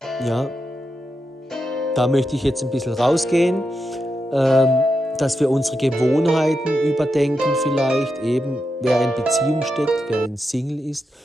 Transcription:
<<
  \new Staff \with { instrumentName = "Resonator guitar played with a steel bar" } { \time 3/4 \key f \major \tempo 4 = 122 r2. | r2. | r2. | r2. |
a'8. bes'8. a'4. | c''8. d''16 ees''4. r8 | d''8. e''8. d''8 bes'8 a'8 | }
  \new Staff \with { instrumentName = "Twelve-string acoustic guitar" } { \time 3/4 \key f \major <d a f' a' d''>2. | <f c' ees' a' c''>2. | <bes, f bes d' f' bes'>2. | <a, e a cis' e' a'>2. |
<d d' f'>2. | <f c' ees' a' c''>2. | <bes, f bes d' f' bes'>2. | }
>>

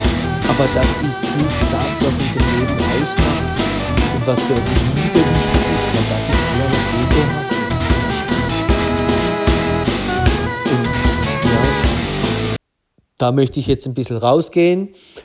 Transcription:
<<
  \new Staff \with { instrumentName = "Transistor combo organ" } { \time 4/4 \key a \major \tempo 4 = 152 r8 g'8 b'4. g'4 <cis' d'>8 | e'4 r4 <ais' b'>8 d''8 b'8 g'8 | e'8 g'8 e'8 d'8 b8 d'8 b8 g8 | r8 g8 <gis b>2 r4 |
<ais' b'>8 g'8 b'8 e'8 b'8 g'8 b'8 e'8 | <ais' b'>8 g'8 b'8 e'8 <gis e'>2~ | <gis e'>4 r8 fis'8 gis'8 b'8 gis'8 b'8~ | b'8 cis''8 <gis' b'>4 r2 | }
  \new Staff \with { instrumentName = "Overdriven electric guitar" } { \clef bass \time 4/4 \key a \major <e, b, e>8 <e, b,>8 <g, d g>8. <e, b,>16 <d a>16 <e, b,>16 r4 <e, b,>16 <e, b,>16 | <e, b,>16 <e, b,>16 <d a>16 r16 <e, b,>16 <e, b,>16 <a, e>16 r8 <e, b,>16 <e, b,>16 <e, b,>16 <e, b,>16 <ais, f>16 r8 | <e, b, e>8 <e, b,>8 <g, d g>8. <e, b,>16 <d a>16 <e, b,>16 r4 <e, b,>16 <e, b,>16 | <e, b,>16 <e, b,>16 <d a>16 r16 <e, b,>16 <e, b,>16 <d a d'>8. <e, b,>16 <g, d g>8 <a, e a>4 |
<e, b, e>8 <e, b,>8 <g, d g>8. <e, b,>16 <d a>16 <e, b,>16 r4 <e, b,>16 <e, b,>16 | <e, b,>16 <e, b,>16 <d a>16 r16 <e, b,>16 <e, b,>16 <a, e>16 r8 <e, b,>16 <e, b,>16 <e, b,>16 <e, b,>16 <ais, f>16 r8 | <e, b, e>8 <e, b,>8 <g, d g>8. <e, b,>16 <d a>16 <e, b,>16 r4 <e, b,>16 <e, b,>16 | <e, b,>16 <e, b,>16 <d a>16 r16 <e, b,>16 <e, b,>16 <d a d'>8. <e, b,>16 <g, d g>8 <a, e a>4 | }
  \new Staff \with { instrumentName = "Fingered electric bass" } { \clef bass \time 4/4 \key a \major e,,8 e,,8 g,,8. e,,16 d,16 e,,16 r4 e,,16 e,,16 | e,,16 e,,16 d,16 r16 e,,16 e,,16 a,,16 r8 e,,16 e,,16 e,,16 e,,16 ais,,16 r8 | e,,8 e,,8 g,,8. e,,16 d,16 e,,16 r4 e,,16 e,,16 | e,,16 e,,16 d,16 r16 e,,16 e,,16 d,8. e,,16 g,,8 a,,4 |
e,,8 e,,8 g,,8. e,,16 d,16 e,,16 r4 e,,16 e,,16 | e,,16 e,,16 d,16 r16 e,,16 e,,16 a,,16 r8 e,,16 e,,16 e,,16 e,,16 ais,,16 r8 | e,,8 e,,8 g,,8. e,,16 d,16 e,,16 r4 e,,16 e,,16 | e,,16 e,,16 d,16 r16 e,,16 e,,16 d,8. e,,16 g,,8 a,,4 | }
  \new DrumStaff \with { instrumentName = "Drums" } \drummode { \time 4/4 <hho bd sn>4 <hho sn>4 <hho bd sn>4 <hho sn>4 | <hho bd sn>4 <hho sn>4 <hho bd sn>4 <hho sn>4 | <hho bd sn>4 <hho sn>4 <hho bd sn>4 <hho sn>4 | <hho bd sn>4 <hho sn>8 bd8 <hho bd sn>4 <hho sn>4 |
<cymc bd sn>4 <hho sn>4 <hho bd sn>4 <hho sn>4 | <hho bd sn>4 <hho sn>4 <hho bd sn>4 <hho sn>4 | <hho bd sn>4 <hho sn>4 <hho bd sn>4 <hho sn>4 | <hho bd sn>4 <hho sn>8 bd8 <hho bd sn>4 <hho sn>8 sn8 | }
>>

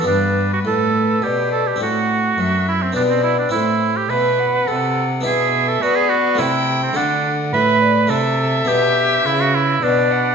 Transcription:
<<
  \new Staff \with { instrumentName = "Violin" } { \time 3/4 \key g \major \tempo 4 = 105 b'2 d''4 | fis''4 e''4 d''4 | c''4 e''8 fis''4. | e''4 d''4 g''4 |
\key d \major fis''4 e''8 d''8 e''4~ | e''2 d''8 fis''8 | }
  \new Staff \with { instrumentName = "Oboe" } { \time 3/4 \key g \major d'8. fis'16 a'4 g'8 a'16 g'16 | fis'4. e'16 c'16 d'16 c'16 e'16 d'16 | e'8. g'16 b'4 a'4 | aes'8. a'16 fis'16 aes'16 fis'8 e'8. c'16 |
\key d \major d'8. r16 b'4 a'4 | g'4 e'16 fis'16 e'8 d'4 | }
  \new Staff \with { instrumentName = "Harpsichord" } { \time 3/4 \key g \major <b d' g'>2. | <c' d'>2 <b d' g'>4 | <c' e'>2. | <b d' e'>2 <a c' e'>4 |
\key d \major <a fis'>2 <a d'>4 | <b d'>2. | }
  \new Staff \with { instrumentName = "Harpsichord" } { \clef bass \time 3/4 \key g \major g,4 a,4 b,4 | a,4 fis,4 b,4 | a,4 b,4 c4 | b,4 b4 c4 |
\key d \major d4 a,4 c4 | b,4 cis4 b,4 | }
  \new Staff \with { instrumentName = "Cello" } { \clef bass \time 3/4 \key g \major g,4 a,4 b,4 | a,4 fis,4 b,4 | a,4 b,4 c4 | b,4 b4 c4 |
\key d \major d4 a,4 c4 | b,4 cis4 b,4 | }
>>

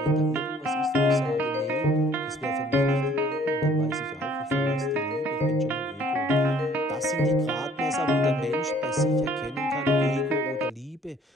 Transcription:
<<
  \new Staff \with { instrumentName = "Vibraphone" } { \time 3/4 \key ees \dorian \tempo 4 = 101 r4 ges''16 r16 ees''16 r16 bes'16 r16 c''16 r16 | r4 f''16 r16 des''16 r16 aes'16 r16 bes'16 r16 | r4 f''16 r16 des''16 r16 aes'16 r16 bes'16 r16 | c''16 r8. ges''16 r16 ees''16 r16 bes'16 r16 c''16 r16 |
c''16 r8. ges''16 r16 ees''16 r16 bes'16 r16 c''16 r16 | c''16 r8. aes''16 r16 ees''16 r16 aes'16 r16 c''16 r16 | }
  \new Staff \with { instrumentName = "Clean electric guitar" } { \time 3/4 \key ees \dorian r8 f'16 r16 c'16 r16 f'16 c'16 r16 ees'16 r16 ees'16 | r8 f'16 r16 c'16 r16 f'16 c'16 r16 ees'16 r16 ees'16 | r8 f'16 r16 c'16 r16 f'16 c'16 r16 ees'16 r16 ees'16 | r8 f'16 r16 c'16 des'16 f'16 c'16 r16 ees'16 r16 ees'16 |
r8 f'16 r16 c'16 des'16 f'16 c'16 r16 ees'16 r16 ees'16 | r8 f'16 r16 c'16 des'16 f'16 c'16 r16 ees'16 r16 ees'16 | }
  \new Staff \with { instrumentName = "Grand piano" } { \clef bass \time 3/4 \key ees \dorian ees16 r4 r16 des16 r4 r16 | ees16 r4 r16 des16 r4 r16 | ees16 r4 r16 des16 r4 r16 | ees16 r4 r16 des16 r4 r16 |
ees16 r4 r16 des16 r4 r16 | ees16 r4 r16 des16 r4 r16 | }
>>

